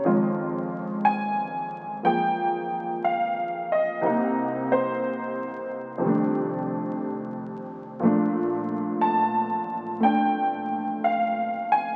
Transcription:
honky-tonk piano
Already playing: C#5
0.04 F2 D#3 G#3 F4
1.05 G#5
2.03 F3 A#3 G#4 G5
3.04 F5
3.72 D#5
4.01 C2 C3 A#3
4.06 D#4
4.72 C5
5.98 F2 C3 D#3
6.04 G3 A3
6.08 D4
8.00 A#2 F3 A3
8.05 D4
9.01 A5
10.00 A3 D4 G5
11.04 F5
11.72 G#5

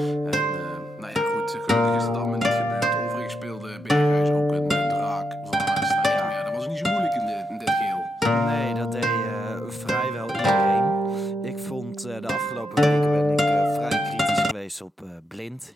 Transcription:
guzheng
Already playing: D3 A#4 C5 D5
0.33 C5
1.16 A#4
1.69 A#2 A#4
2.12 G4
2.41 D5 F5
2.82 C5
3.90 D3 D5
4.70 F5
5.53 G5
5.60 G5
5.67 G5
5.76 G5
5.82 G5
5.90 G5
6.04 D5
6.85 F5
7.67 G5
8.22 A#2 A#4
9.02 C5
9.89 C5
10.29 G5
10.35 F5
10.39 D5
10.44 G3 A#4 C5
10.48 G4
12.29 C5
12.77 D3
12.83 D5
13.39 F5
13.72 D5
13.91 G5
14.19 F5
14.28 F5
14.38 F5
14.45 F5

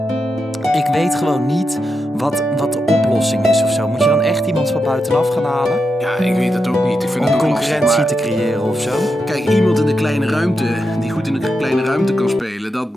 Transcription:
nylon-string guitar
Already playing: A2 A4 E5
0.09 C4
0.38 E4
0.64 D3 F#5
0.93 D4
1.22 F#4
1.50 F#4
1.76 A2
2.31 D4 D5
2.61 F#4
2.88 A2 C4 E4 E5
3.15 C4
3.45 E5
3.72 E4
3.99 A2 D5
4.28 E4
4.55 C4 C5
4.83 A4
5.09 B2 B4
5.38 B3
5.65 D5
6.18 F#3
6.46 F#4
6.73 B2 B4
7.02 C3
7.27 D3 E5
7.55 D4
7.82 D5
8.09 A4
8.31 C5
8.36 A2 B4
8.65 F#4
8.91 C3 A4
9.19 B2
9.46 A2 A4
9.74 A3
10.31 E4
10.57 E3
10.87 E4
11.16 A2
11.42 B2 A4
11.71 C3 G4
11.99 G3
12.27 E4

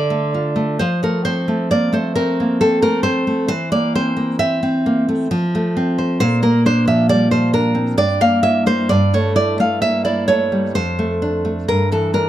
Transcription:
nylon-string guitar
Already playing: D3 D5
0.10 A3
0.34 F4
0.56 A3
0.79 F3 C5
1.03 A3 A#4
1.25 C4 C5
1.48 A3
1.71 A#3 D5
1.93 A3 C5
2.15 C4 A#4
2.40 A#3
2.61 C4 A4
2.82 A3 A#4
3.03 C4 C5
3.27 A3
3.48 E3 C5
3.72 A#3 D5
3.95 C4 C5
4.17 A#3
4.39 C4 E5
4.63 C4
4.86 A#3
5.09 A3
5.31 F3
5.55 A3
5.77 C4
5.98 C5
6.20 A#2 C5
6.42 A#3 A#4
6.66 D4 C5
6.88 F3 E5
7.09 G3 D5
7.31 F3 C5
7.53 D4 A#4
7.75 C4
7.97 G2 D5
8.21 A#3 F5
8.43 E4 E5
8.66 A#3 C5
8.89 G2 D5
9.14 A3 C#5
9.36 E4 D5
9.59 A3 F5
9.82 A#3 E5
10.05 E4 D5
10.28 A3 C#5
10.52 G3
10.75 F2 C5
10.99 A3
11.22 D4
11.45 A3
11.68 G2 A#4
11.92 E3 A4
12.14 D4 A#4

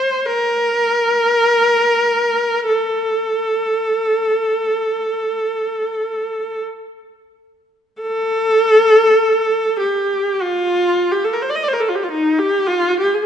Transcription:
viola
Already playing: C5
0.26 A#4
2.68 A4
8.01 A4
9.80 G4
10.41 F4
11.11 G4
11.24 A4
11.33 A#4
11.42 C5
11.49 D5
11.55 D#5
11.63 D5
11.68 C5
11.73 A#4
11.80 A4
11.88 F4
11.95 G4
12.03 F4
12.11 D#4
12.39 G4
12.67 F4
13.00 G4
13.14 G#4

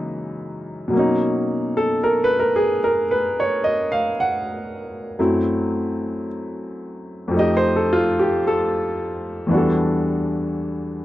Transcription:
grand piano
Already playing: F#2 C#3 E3 G#3 A#3 D#4
0.88 B2 F#3
0.93 A#3 C#4
0.99 D#4
1.77 A4
2.04 A#4
2.24 B4
2.40 A#4
2.56 G#4
2.84 A#4
3.11 B4
3.40 C#5
3.64 D#5
3.92 F5
4.20 F#5
5.19 F#2 F#3 A3 C4 E4
7.28 F2 F3
7.34 A3 D#4
7.39 G4 D#5
7.57 C5
7.76 A4
7.93 F4
8.19 G4
8.47 A4
9.47 E2 E3
9.51 D4 F#4
9.55 G3 A4

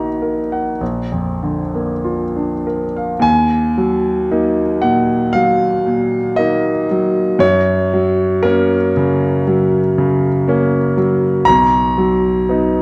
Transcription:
grand piano
Already playing: A#1 A#2 D#3 A#3 D#4 F#4 A#5 B5
0.22 A#4
0.52 F#5
0.81 A#1
1.12 F2
1.43 D3
1.75 A#3
2.04 F4
2.36 D4
2.67 A#4
2.97 F5
3.19 D#2 G#5
3.78 F#3
4.31 A#3 D#4
4.82 A#2 F#5
5.33 F#3 F5
5.86 A#2
6.36 A#3 D#4 D#5
6.91 F#3
7.39 F#2 C#5
7.94 F#3
8.43 A#3 C#4 A#4
8.97 C#3
9.48 F#3
9.98 C#3
10.48 A#3 C#4
10.97 F#3
11.45 B1 A#5
11.98 F#3
12.49 B3 D#4

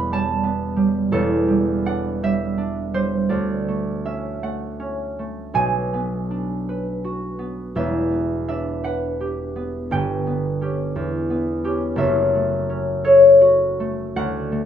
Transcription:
harp
Already playing: E1 E2 G3 A3 B3 A4 D5 E5 B5
0.12 G3 A5
0.43 B3
0.76 G3
1.11 E1 E2 A4
1.48 G3
1.86 D4 F#5
2.23 G3 E5
2.58 D4
2.94 G3 C5
3.29 D2 D5
3.68 A3
4.05 C#4 E5
4.43 A3 F#5
4.80 C#4
5.19 A3
5.54 B1 B2 G#5
5.93 B3
6.31 D4
6.69 B4
7.04 F#4
7.39 B3
7.75 E1 E2 E5
8.11 B3
8.48 D4 E5
8.84 B4 F#5
9.21 G4
9.56 B3
9.91 G1 G2 G5
10.27 B3
10.61 C#4 G4
10.96 E2
11.30 B3
11.64 C#4 G4
11.96 F#1 F#2 E5
12.35 A3
12.70 C#4
13.04 A4 C#5
13.41 F#4
13.80 A3
14.16 D2 F#5
14.52 A3

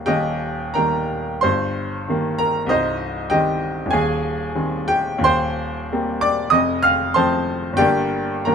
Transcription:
upright piano
Already playing: D#1 D#2 D#3 G3 A#3 G4 D#5
0.06 D#1 D#2 G4 D#5 G5
0.74 D#3 G3 A#3 A#4 G5 A#5
1.41 G1 G2 C5 C6
2.09 D#3 G3 A#3
2.38 A#4 A#5
2.67 C1 C2 D#4 C5 D#5
3.30 D#3 G3 C4 G4 D#5 G5
3.86 D#1
3.91 D#2 G#4 G#5
4.55 D#3 G3 C4
4.88 G4 G5
5.18 D#1 D#2
5.24 C5 G5 C6
5.92 G3 A#3 C4
6.21 D5 D6
6.50 F1 F2 D#5 D#6
6.83 F5 F6
7.14 F3 A3 C4 C5 A5 C6
7.73 G1 G5
7.78 G2 D3 G3 A#3 G4 D5
8.45 D#1 D#2 D#3 G3 A#3 A#4 G5 A#5

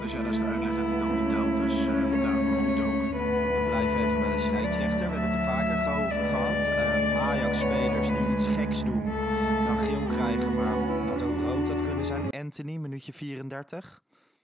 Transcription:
cello
0.06 C#2 A3 E4
0.59 B3
1.10 C#4
2.14 A3 C#5
3.16 D2 A3 B3 B4
3.66 A3
4.15 G#3
4.63 F#3 D5
5.13 E5
6.11 D2 G#3 B3 D5
6.62 A3
7.12 B3
7.61 C#5
8.09 G#3 B4
9.08 C#2 A3 A4
9.83 G#4
10.09 D2 B3 F#4
10.63 C#4
10.89 E4
11.15 E2 D4 F#4
11.98 G#4
12.25 A2 C#4 G#4

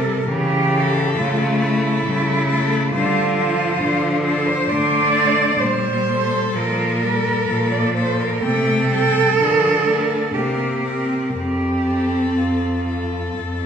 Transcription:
cello
Already playing: C3 G3 A4 A#4
0.27 C#3 E3 G4
0.72 A4
1.16 C#3 A3 F4
1.60 E4 A4
2.06 C#3 G3
2.49 A3 A4
2.92 D3 G3 F4 C5
3.37 F3 C5
3.82 D3
4.24 A4 C5
4.47 C5
4.69 D3 A3 D5
5.14 C5
5.60 A#2 G3 C5
6.06 A4
6.55 A#2 F3 A#4
7.00 G3 A4
7.49 A#2 F3
7.72 D5
7.96 A4 C5
8.20 A#4
8.43 C3 A3 A4 G5
8.90 G3 G5
9.38 D3 F3 A#4
9.86 A3 A#4
10.33 C3 A#3 G4 A#4
10.84 C4 A#4
11.35 F2 C4 G4
11.87 A4
12.37 F2 F4
12.88 A4
13.38 F2

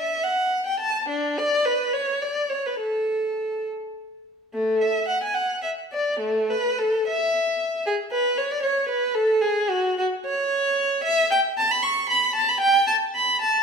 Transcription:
violin
Already playing: E5
0.23 F#5
0.66 G5
0.80 A5
1.09 D4
1.38 D5
1.65 B4
1.93 C#5
2.22 D5
2.49 C#5
2.66 B4
2.80 A4
4.54 A3
4.81 E5
5.08 F#5
5.23 G#5
5.34 F#5
5.62 E5
5.93 D5
6.20 A3
6.50 B4
6.79 A4
7.08 E5
7.86 G#4
8.11 B4
8.38 C#5
8.51 D5
8.63 C#5
8.89 B4
9.15 A4
9.41 G#4
9.70 F#4
9.98 F#4
10.26 C#5
11.04 E5
11.31 G5
11.57 A5
11.71 B5
11.83 C#6
12.10 B5
12.35 A5
12.49 B5
12.61 G5
12.87 A5
13.15 B5
13.42 A5

